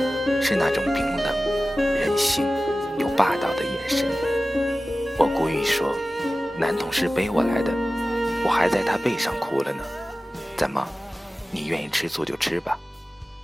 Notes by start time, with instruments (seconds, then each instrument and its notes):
Already playing: grand piano C4, soprano saxophone C5
0.26 grand piano C#4, soprano saxophone C#5
0.56 grand piano G#4
0.86 grand piano C#4, soprano saxophone F5
1.18 soprano saxophone D#5
1.46 grand piano G#4
1.77 grand piano C#4, soprano saxophone C#5
2.07 grand piano G#4, soprano saxophone G#4
2.37 grand piano C#4
2.67 grand piano G#4
2.97 grand piano C#4, soprano saxophone G#4
3.15 soprano saxophone A#4
3.28 grand piano F4, soprano saxophone C5
3.46 soprano saxophone C5
3.91 grand piano C#4
4.09 soprano saxophone A#4
4.23 grand piano A#4, soprano saxophone C#5
4.54 grand piano C#4
4.88 grand piano A#4
5.06 soprano saxophone C#5
5.21 grand piano C#4, soprano saxophone A#4
5.54 grand piano G#4, soprano saxophone A#4
6.24 grand piano C#4
6.60 grand piano G#4
6.97 grand piano C4
7.34 grand piano A#3, soprano saxophone A#4
7.38 grand piano C#4
7.42 grand piano F4
7.46 grand piano A#4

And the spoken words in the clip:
是那种冰冷、任性又霸道的眼神。我故意说：“男同事背我来的，我还在他背上哭了呢。怎么，你愿意吃醋就吃吧。”